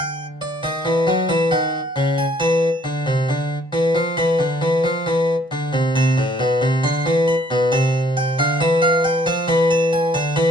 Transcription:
0.00 0.60 D3 medium
0.00 0.25 G5 medium
0.41 0.63 D5 medium
0.63 0.85 D#3 medium
0.63 1.27 D#5 medium
0.85 1.07 E3 medium
1.07 1.29 F#3 medium
1.29 1.51 E3 medium
1.29 1.51 E5 medium
1.51 1.79 D#3 medium
1.51 2.16 F#5 medium
1.96 2.23 C#3 medium
2.18 2.40 G#5 medium
2.40 2.68 E3 medium
2.40 4.14 A5 medium
2.84 3.06 D3 medium
3.06 3.28 C3 medium
3.29 3.56 D3 medium
3.73 3.95 E3 medium
3.95 4.17 F3 medium
4.17 4.39 E3 medium
4.17 5.47 B5 medium
4.39 4.61 D3 medium
4.61 4.84 E3 medium
4.84 5.06 F3 medium
5.06 5.34 E3 medium
5.51 5.73 D3 medium
5.73 5.94 C3 medium
5.96 6.17 C3 medium
5.96 6.81 A5 medium
6.18 6.39 A2 medium
6.39 6.61 B2 medium
6.61 6.83 C3 medium
6.83 7.05 D3 medium
6.83 7.11 C6 medium
7.06 7.33 E3 medium
7.28 7.55 B5 medium
7.50 7.72 B2 medium
7.72 8.36 C3 medium
7.72 7.99 A5 medium
8.17 8.38 G5 medium
8.39 8.60 D3 medium
8.39 8.60 F5 medium
8.60 9.24 E3 medium
8.60 8.82 E5 medium
8.82 9.03 F5 medium
9.04 9.25 G5 medium
9.26 9.47 F3 loud
9.26 9.47 A5 medium
9.48 10.12 E3 loud
9.48 9.69 B5 medium
9.71 9.92 A5 medium
9.93 10.14 G#5 medium
10.14 10.35 D3 medium
10.14 10.35 A5 medium
10.36 10.51 E3 loud
10.36 10.51 B5 medium

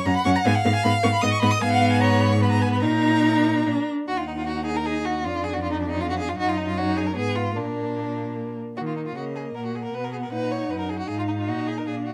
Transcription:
0.06 0.14 F#2 loud
0.06 0.14 C#4 medium
0.06 0.47 F#5 loud
0.06 0.15 A#5 loud
0.16 0.24 B5 loud
0.25 0.34 F#2 loud
0.25 0.33 C#4 loud
0.25 0.29 C#6 loud
0.36 0.40 A#5 loud
0.45 0.53 G#2 loud
0.45 0.53 B3 loud
0.45 1.25 F5 loud
0.45 0.56 G#5 loud
0.55 0.65 F#5 loud
0.65 0.73 G#2 loud
0.65 0.73 B3 medium
0.65 0.75 F5 loud
0.75 0.84 G#5 loud
0.84 0.92 G#2 loud
0.84 0.93 B3 loud
0.84 0.92 B5 loud
1.03 1.12 G#2 loud
1.03 1.11 B3 medium
1.03 1.07 C#6 loud
1.13 1.23 B5 loud
1.22 1.31 G#2 loud
1.22 1.30 B3 medium
1.22 1.62 D#5 loud
1.22 1.32 D#6 loud
1.32 1.41 C#6 loud
1.42 1.50 G#2 loud
1.42 1.50 B3 loud
1.42 1.53 B5 loud
1.51 1.63 D#6 loud
1.61 2.84 G#2 loud
1.61 2.37 B3 loud
1.61 2.01 F5 loud
1.61 1.72 G#5 loud
1.72 1.81 F#5 loud
1.81 1.85 F5 loud
1.91 2.02 G#5 loud
2.01 2.44 C#5 loud
2.01 2.23 A#5 loud
2.21 2.34 B5 loud
2.32 2.42 C#6 loud
2.41 2.84 B3 loud
2.41 2.85 B4 loud
2.41 2.51 B5 loud
2.52 2.63 A#5 loud
2.62 2.72 G#5 loud
2.73 2.83 B5 loud
2.82 3.66 A#2 medium
2.82 3.68 D#4 medium
2.82 3.88 A#4 medium
2.82 3.86 A#5 loud
3.66 3.74 A#2 medium
3.66 3.88 D4 medium
4.08 5.27 D#2 medium
4.08 5.22 D#4 medium
4.08 4.19 F#4 loud
4.08 4.83 F#5 medium
4.17 4.27 F4 medium
4.28 4.32 D#4 medium
4.37 4.46 F4 medium
4.46 4.65 F#4 medium
4.65 4.78 G#4 medium
4.76 4.87 A#4 medium
4.86 5.07 G#4 loud
4.86 5.25 D#5 medium
5.05 5.26 F#4 medium
5.24 6.39 F2 medium
5.24 6.35 D4 medium
5.24 5.45 F4 loud
5.24 6.03 D5 medium
5.44 5.55 G#4 medium
5.54 5.62 F#4 medium
5.63 5.71 F4 medium
5.72 5.81 D#4 medium
5.81 5.90 D4 medium
5.91 6.02 D#4 medium
6.01 6.09 F4 loud
6.01 6.39 F5 medium
6.10 6.18 F#4 medium
6.19 6.30 G#4 loud
6.29 6.37 F4 medium
6.38 7.19 F#2 medium
6.38 6.75 D#4 medium
6.38 6.50 F#4 loud
6.38 6.80 D#5 medium
6.49 6.59 F4 medium
6.57 6.67 D#4 medium
6.68 6.79 F4 medium
6.77 7.16 D#4 medium
6.77 6.98 F#4 loud
6.77 7.19 C#5 medium
6.97 7.08 G#4 medium
7.07 7.15 A#4 medium
7.16 7.59 G#2 medium
7.16 7.56 B3 medium
7.16 7.37 G#4 loud
7.16 7.56 B4 medium
7.36 7.57 F4 medium
7.56 8.58 A#2 medium
7.56 8.55 A#3 medium
7.56 8.57 D4 medium
7.56 8.55 A#4 medium
8.77 9.14 D#3 medium
8.77 9.13 A#3 medium
8.77 8.81 F#4 medium
8.87 8.96 F4 medium
8.97 9.00 D#4 medium
9.06 9.15 F4 medium
9.16 9.54 C#3 medium
9.16 9.95 A#3 soft
9.16 9.24 F#4 medium
9.16 9.57 D#5 medium
9.36 9.43 G#4 medium
9.55 9.92 A#2 medium
9.55 9.65 A#4 medium
9.55 11.08 F#5 medium
9.66 9.77 F#4 medium
9.75 9.84 G#4 medium
9.84 9.96 A#4 medium
9.93 10.31 B2 medium
9.93 10.33 B3 soft
9.93 10.05 B4 medium
10.04 10.12 A#4 medium
10.13 10.16 G#4 medium
10.23 10.32 A#4 medium
10.32 10.70 A#2 medium
10.32 11.08 D#4 medium
10.32 10.53 B4 medium
10.51 10.72 C#5 medium
10.70 11.08 F#2 medium
10.70 10.79 B4 medium
10.79 10.91 A#4 medium
10.89 10.98 G#4 medium
10.99 11.09 F#4 medium
11.08 11.50 G#2 medium
11.08 11.88 D#4 medium
11.08 11.18 G#4 medium
11.08 11.49 F5 medium
11.19 11.23 F4 medium
11.28 11.32 D#4 medium
11.39 11.50 F4 medium
11.47 11.87 A#2 medium
11.47 11.69 F#4 medium
11.47 11.87 D#5 medium
11.67 11.79 G#4 medium
11.78 11.86 A#4 medium
11.87 12.14 A#2 medium
11.87 12.14 D4 medium
11.87 11.95 G#4 medium
11.87 12.14 F5 medium
12.06 12.14 F#4 medium

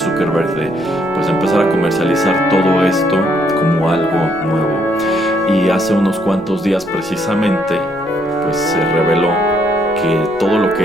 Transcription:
0.00 0.25 D3 medium
0.00 0.27 A3 medium
0.00 0.25 E4 medium
0.25 0.55 C#3 medium
0.25 0.55 G3 medium
0.25 0.68 E4 medium
0.56 0.84 B2 medium
0.56 0.86 E3 medium
0.84 0.98 C#3 medium
0.84 1.43 F#3 medium
0.84 1.46 A4 medium
1.14 1.46 D3 medium
1.44 2.02 E3 medium
1.44 1.72 G3 medium
1.44 2.02 G4 medium
1.73 2.04 A3 medium
2.02 2.15 C#3 medium
2.02 3.21 C#4 medium
2.02 2.60 E4 medium
2.02 2.64 A4 medium
2.32 2.63 D3 medium
2.62 2.91 C#3 medium
2.62 3.21 E4 medium
2.62 2.91 E5 medium
2.92 3.21 E3 medium
2.92 3.23 C#5 medium
3.21 3.60 D3 medium
3.21 3.36 F#3 medium
3.21 3.60 F#4 medium
3.21 3.81 D5 medium
3.52 3.65 A3 medium
3.81 4.10 E3 medium
3.81 4.20 G#3 medium
3.81 4.39 E4 medium
3.81 4.11 E5 medium
4.12 4.26 D3 medium
4.12 4.45 F#5 medium
4.43 6.52 A2 medium
4.43 4.71 E3 medium
4.43 6.52 E4 medium
4.43 6.56 C#5 medium
4.73 4.87 C#3 medium
5.04 5.18 F#3 medium
5.34 5.63 E3 medium
5.64 5.97 A3 medium
5.95 6.27 F#3 medium
6.26 6.55 E3 medium
6.56 6.85 F#3 medium
6.86 7.42 E3 medium
6.86 8.02 C#4 medium
6.86 7.00 A4 medium
7.16 7.47 B4 medium
7.46 7.59 E3 medium
7.46 8.05 C#5 medium
7.76 8.07 C#3 medium
8.06 8.67 D3 loud
8.06 10.47 F#4 medium
8.06 8.19 B4 medium
8.36 9.24 A4 medium
8.66 8.96 E3 medium
8.96 9.26 F#3 medium
9.26 10.14 G#3 medium
9.26 9.56 G#4 medium
9.57 9.87 C#5 medium
9.86 10.45 B4 medium
10.15 10.44 G#3 medium
10.45 10.74 A3 medium
10.45 10.84 E4 medium
10.45 10.84 A4 medium
10.75 10.84 B3 medium

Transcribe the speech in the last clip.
Zuckerberg de pues empezar a comercializar todo esto como algo nuevo. Y hace unos cuantos días precisamente pues se reveló que todo lo que